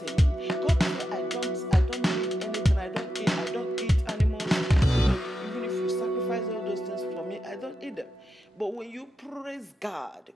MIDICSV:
0, 0, Header, 1, 5, 480
1, 0, Start_track
1, 0, Key_signature, 2, "minor"
1, 0, Tempo, 618557
1, 142, Time_signature, 4, 2, 24, 8
1, 7691, End_track
2, 0, Start_track
2, 0, Title_t, "Ambient pad"
2, 0, Program_c, 0, 92
2, 0, Note_on_c, 0, 66, 88
2, 0, Note_on_c, 0, 71, 78
2, 0, Note_on_c, 0, 76, 94
2, 0, Note_on_c, 0, 86, 80
2, 3732, Note_off_c, 0, 66, 0
2, 3738, Note_off_c, 0, 86, 0
2, 3741, Note_on_c, 0, 66, 78
2, 3744, Note_off_c, 0, 76, 0
2, 3745, Note_off_c, 0, 71, 0
2, 3830, Note_on_c, 0, 71, 78
2, 4146, Note_on_c, 0, 76, 81
2, 4198, Note_on_c, 0, 81, 82
2, 5629, Note_off_c, 0, 71, 0
2, 5630, Note_off_c, 0, 66, 0
2, 5868, Note_off_c, 0, 76, 0
2, 5868, Note_off_c, 0, 81, 0
2, 7691, End_track
3, 0, Start_track
3, 0, Title_t, "Tonewheel organ"
3, 0, Program_c, 1, 16
3, 3743, Note_on_c, 1, 59, 84
3, 3744, Note_on_c, 1, 62, 79
3, 3744, Note_on_c, 1, 69, 92
3, 3745, Note_on_c, 1, 66, 75
3, 3933, Note_off_c, 1, 59, 0
3, 3933, Note_off_c, 1, 62, 0
3, 3933, Note_off_c, 1, 66, 0
3, 3933, Note_off_c, 1, 69, 0
3, 7691, End_track
4, 0, Start_track
4, 0, Title_t, "Wobble bass"
4, 0, Program_c, 2, 39
4, 3740, Note_on_c, 2, 35, 101
4, 3964, Note_off_c, 2, 35, 0
4, 7691, End_track
5, 0, Start_track
5, 0, Title_t, "Drums"
5, 58, Note_on_c, 9, 42, 50
5, 136, Note_off_c, 9, 42, 0
5, 142, Note_on_c, 9, 36, 111
5, 147, Note_on_c, 9, 42, 66
5, 220, Note_off_c, 9, 36, 0
5, 225, Note_off_c, 9, 42, 0
5, 386, Note_on_c, 9, 40, 53
5, 464, Note_off_c, 9, 40, 0
5, 533, Note_on_c, 9, 36, 57
5, 537, Note_on_c, 9, 42, 51
5, 611, Note_off_c, 9, 36, 0
5, 614, Note_off_c, 9, 42, 0
5, 626, Note_on_c, 9, 38, 114
5, 626, Note_on_c, 9, 42, 67
5, 703, Note_off_c, 9, 38, 0
5, 703, Note_off_c, 9, 42, 0
5, 777, Note_on_c, 9, 42, 35
5, 855, Note_off_c, 9, 42, 0
5, 1016, Note_on_c, 9, 42, 47
5, 1094, Note_off_c, 9, 42, 0
5, 1106, Note_on_c, 9, 42, 61
5, 1184, Note_off_c, 9, 42, 0
5, 1341, Note_on_c, 9, 36, 101
5, 1347, Note_on_c, 9, 40, 41
5, 1419, Note_off_c, 9, 36, 0
5, 1424, Note_off_c, 9, 40, 0
5, 1495, Note_on_c, 9, 42, 49
5, 1573, Note_off_c, 9, 42, 0
5, 1584, Note_on_c, 9, 38, 110
5, 1584, Note_on_c, 9, 42, 60
5, 1662, Note_off_c, 9, 38, 0
5, 1662, Note_off_c, 9, 42, 0
5, 1734, Note_on_c, 9, 42, 17
5, 1794, Note_off_c, 9, 42, 0
5, 1794, Note_on_c, 9, 42, 22
5, 1871, Note_off_c, 9, 42, 0
5, 1873, Note_on_c, 9, 42, 29
5, 1950, Note_off_c, 9, 42, 0
5, 1973, Note_on_c, 9, 42, 51
5, 2051, Note_off_c, 9, 42, 0
5, 2061, Note_on_c, 9, 36, 110
5, 2061, Note_on_c, 9, 42, 64
5, 2139, Note_off_c, 9, 36, 0
5, 2139, Note_off_c, 9, 42, 0
5, 2300, Note_on_c, 9, 40, 55
5, 2378, Note_off_c, 9, 40, 0
5, 2449, Note_on_c, 9, 42, 52
5, 2526, Note_off_c, 9, 42, 0
5, 2539, Note_on_c, 9, 38, 114
5, 2539, Note_on_c, 9, 42, 70
5, 2616, Note_off_c, 9, 38, 0
5, 2616, Note_off_c, 9, 42, 0
5, 2692, Note_on_c, 9, 42, 38
5, 2769, Note_off_c, 9, 42, 0
5, 2932, Note_on_c, 9, 42, 50
5, 3010, Note_off_c, 9, 42, 0
5, 3021, Note_on_c, 9, 36, 100
5, 3023, Note_on_c, 9, 42, 64
5, 3098, Note_off_c, 9, 36, 0
5, 3100, Note_off_c, 9, 42, 0
5, 3173, Note_on_c, 9, 40, 43
5, 3173, Note_on_c, 9, 42, 38
5, 3250, Note_off_c, 9, 40, 0
5, 3250, Note_off_c, 9, 42, 0
5, 3260, Note_on_c, 9, 36, 60
5, 3338, Note_off_c, 9, 36, 0
5, 3414, Note_on_c, 9, 38, 15
5, 3414, Note_on_c, 9, 42, 54
5, 3459, Note_off_c, 9, 38, 0
5, 3459, Note_on_c, 9, 38, 19
5, 3491, Note_off_c, 9, 42, 0
5, 3501, Note_off_c, 9, 38, 0
5, 3501, Note_on_c, 9, 38, 111
5, 3501, Note_on_c, 9, 42, 63
5, 3577, Note_off_c, 9, 38, 0
5, 3577, Note_on_c, 9, 38, 27
5, 3579, Note_off_c, 9, 42, 0
5, 3651, Note_on_c, 9, 40, 53
5, 3651, Note_on_c, 9, 42, 37
5, 3652, Note_on_c, 9, 36, 103
5, 3654, Note_off_c, 9, 38, 0
5, 3674, Note_off_c, 9, 40, 0
5, 3674, Note_on_c, 9, 40, 43
5, 3697, Note_off_c, 9, 40, 0
5, 3697, Note_on_c, 9, 40, 36
5, 3718, Note_off_c, 9, 40, 0
5, 3718, Note_on_c, 9, 40, 28
5, 3729, Note_off_c, 9, 36, 0
5, 3729, Note_off_c, 9, 42, 0
5, 3740, Note_on_c, 9, 36, 111
5, 3741, Note_on_c, 9, 49, 88
5, 3795, Note_off_c, 9, 40, 0
5, 3818, Note_off_c, 9, 36, 0
5, 3818, Note_off_c, 9, 49, 0
5, 7691, End_track
0, 0, End_of_file